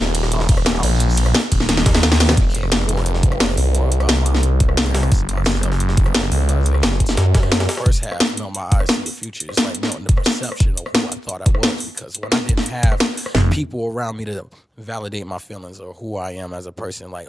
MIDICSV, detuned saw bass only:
0, 0, Header, 1, 2, 480
1, 0, Start_track
1, 0, Tempo, 342857
1, 1404, Time_signature, 4, 2, 24, 8
1, 20965, End_track
2, 0, Start_track
2, 0, Title_t, "Detuned saw bass"
2, 0, Program_c, 0, 39
2, 0, Note_on_c, 0, 27, 99
2, 665, Note_off_c, 0, 27, 0
2, 684, Note_on_c, 0, 27, 96
2, 1145, Note_off_c, 0, 27, 0
2, 1164, Note_on_c, 0, 34, 96
2, 1865, Note_off_c, 0, 34, 0
2, 2123, Note_on_c, 0, 27, 100
2, 2584, Note_off_c, 0, 27, 0
2, 2603, Note_on_c, 0, 39, 100
2, 3304, Note_off_c, 0, 39, 0
2, 3323, Note_on_c, 0, 29, 99
2, 4504, Note_off_c, 0, 29, 0
2, 4523, Note_on_c, 0, 29, 98
2, 4984, Note_off_c, 0, 29, 0
2, 5003, Note_on_c, 0, 36, 97
2, 5704, Note_off_c, 0, 36, 0
2, 5724, Note_on_c, 0, 36, 99
2, 7145, Note_off_c, 0, 36, 0
2, 7164, Note_on_c, 0, 30, 96
2, 8345, Note_off_c, 0, 30, 0
2, 8363, Note_on_c, 0, 30, 99
2, 8824, Note_off_c, 0, 30, 0
2, 8844, Note_on_c, 0, 37, 99
2, 9545, Note_off_c, 0, 37, 0
2, 9564, Note_on_c, 0, 30, 96
2, 10025, Note_off_c, 0, 30, 0
2, 10043, Note_on_c, 0, 42, 98
2, 10744, Note_off_c, 0, 42, 0
2, 18684, Note_on_c, 0, 29, 98
2, 18907, Note_off_c, 0, 29, 0
2, 20965, End_track
0, 0, End_of_file